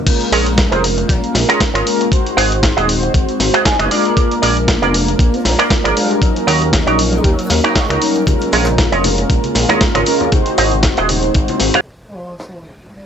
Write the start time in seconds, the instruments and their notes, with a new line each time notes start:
0.06 analog polysynth G#3 A#3 C#4 F4 A#4, kick, closed hi-hat, crash
0.21 closed hi-hat
0.32 analog synth bass A#1, clean electric guitar F4 G#4 A#4 C#5, open hi-hat
0.46 closed hi-hat
0.58 muted clean electric guitar stroke, kick, snare, closed hi-hat
0.71 analog synth bass F1, clean electric guitar F4 G#4 A#4 C5, closed hi-hat
0.84 open hi-hat
0.97 muted clean electric guitar stroke, closed hi-hat
1.09 analog synth bass A#1, kick, closed hi-hat
1.24 closed hi-hat
1.35 analog synth bass A#1, snare, open hi-hat
1.49 clean electric guitar F4 G#4 A#4 C#5, finger snap, closed hi-hat
1.60 kick, snare, closed hi-hat
1.74 analog synth bass G#1, clean electric guitar F4 G#4 A#4 C#5, finger snap, closed hi-hat
1.86 analog polysynth G#3 A#3 C#4 F4 A#4, open hi-hat
2.00 muted clean electric guitar stroke, closed hi-hat
2.11 analog polysynth G#3 C4 D#4 F#4 C5, kick, closed hi-hat
2.27 closed hi-hat
2.37 analog synth bass G#1, clean electric guitar F#4 G#4 C5 D#5, open hi-hat
2.52 closed hi-hat
2.63 muted clean electric guitar stroke, kick, snare, closed hi-hat
2.77 analog synth bass D#1, clean electric guitar F#4 G#4 C5 D#5, closed hi-hat
2.89 open hi-hat
3.02 muted clean electric guitar stroke, closed hi-hat
3.14 analog synth bass G#1, kick, closed hi-hat
3.29 closed hi-hat
3.40 analog synth bass G#1, snare, open hi-hat
3.54 clean electric guitar F#4 G#4 C5 D#5, finger snap, closed hi-hat
3.65 clean electric guitar G#5, kick, snare, closed hi-hat
3.79 analog synth bass F#1, clean electric guitar F#4 G#4 C5 D#5, finger snap, closed hi-hat
3.91 analog polysynth G#3 A#3 D4 F4 A#4, clean electric guitar F4 G#4 A#4 D5, open hi-hat
4.05 closed hi-hat
4.16 analog polysynth A#3 D4 F4 A#4, kick, closed hi-hat
4.31 closed hi-hat
4.42 analog synth bass A#1, clean electric guitar F4 G#4 A#4 D5, open hi-hat
4.57 closed hi-hat
4.68 muted clean electric guitar stroke, kick, snare, closed hi-hat
4.82 analog synth bass F1, clean electric guitar F4 G#4 A#4 D5, closed hi-hat
4.94 open hi-hat
5.08 muted clean electric guitar stroke, closed hi-hat
5.19 analog synth bass A#1, kick, closed hi-hat
5.34 closed hi-hat
5.45 analog synth bass A#1, snare, open hi-hat
5.59 clean electric guitar F4 G#4 A#4 D5, finger snap, closed hi-hat
5.70 kick, snare, closed hi-hat
5.84 analog synth bass G#1, clean electric guitar F4 G#4 A#4 D5, finger snap, closed hi-hat
5.96 analog polysynth G#3 A#3 D4 F4 A#4, open hi-hat
6.10 muted clean electric guitar stroke, closed hi-hat
6.21 analog polysynth F#3 A#3 C#4 D#4 A#4, kick, closed hi-hat
6.36 closed hi-hat
6.47 analog synth bass D#2, clean electric guitar D#4 F#4 A#4 C#5, open hi-hat
6.62 closed hi-hat
6.73 muted clean electric guitar stroke, kick, snare, closed hi-hat
6.87 analog synth bass A#1, clean electric guitar D#4 F#4 A#4 C#5, closed hi-hat
6.99 open hi-hat
7.13 muted clean electric guitar stroke, closed hi-hat
7.24 analog synth bass D#2, kick, closed hi-hat
7.39 closed hi-hat
7.50 analog synth bass D#2, snare, open hi-hat
7.64 clean electric guitar D#4 F#4 A#4 C#5, finger snap, closed hi-hat
7.76 clean electric guitar C#5, kick, snare, closed hi-hat
7.89 analog synth bass C#2, clean electric guitar D#4 F#4 A#4 C#5, finger snap, closed hi-hat
8.01 analog polysynth F#3 A#3 C#4 D#4 A#4, open hi-hat
8.15 muted clean electric guitar stroke, closed hi-hat
8.26 analog polysynth G#3 A#3 F4, kick, closed hi-hat, high bongo, high conga, shaker
8.41 closed hi-hat, shaker
8.52 analog synth bass A#1, clean electric guitar F4 G#4 A#4 C#5, open hi-hat, shaker
8.67 closed hi-hat, high conga, shaker
8.78 muted clean electric guitar stroke, kick, snare, closed hi-hat, high bongo, shaker
8.92 analog synth bass F1, clean electric guitar F4 G#4 A#4 C#5, closed hi-hat, shaker
9.04 open hi-hat, high conga, shaker
9.18 muted clean electric guitar stroke, closed hi-hat, high bongo, shaker
9.30 analog synth bass A#1, kick, closed hi-hat, shaker
9.43 closed hi-hat, high conga, shaker
9.55 analog synth bass A#1, snare, open hi-hat, shaker
9.69 clean electric guitar F4 G#4 A#4 C#5, finger snap, closed hi-hat, high bongo, low conga, shaker
9.81 kick, snare, closed hi-hat, shaker
9.95 analog synth bass G#1, clean electric guitar F4 G#4 A#4 C#5, finger snap, closed hi-hat, high conga, shaker
10.06 analog polysynth G#3 A#3 C#4 F4 A#4, open hi-hat, high bongo, shaker
10.20 muted clean electric guitar stroke, closed hi-hat, low conga, shaker
10.32 analog polysynth C4 D#4, kick, closed hi-hat, high conga, shaker
10.46 closed hi-hat, shaker
10.58 analog synth bass G#1, clean electric guitar F#4 G#4 C5 D#5, open hi-hat, high bongo, shaker
10.72 closed hi-hat, high conga, shaker
10.83 muted clean electric guitar stroke, kick, snare, closed hi-hat, shaker
10.97 analog synth bass D#1, clean electric guitar F#4 G#4 C5 D#5, closed hi-hat, high bongo, shaker
11.09 open hi-hat, high conga, shaker
11.23 muted clean electric guitar stroke, closed hi-hat, shaker
11.34 analog synth bass G#1, kick, closed hi-hat, shaker
11.48 closed hi-hat, high bongo, high conga, shaker
11.60 analog synth bass G#1, snare, open hi-hat, shaker
11.74 clean electric guitar F#4 G#4 C5 F5, finger snap, closed hi-hat, low conga, shaker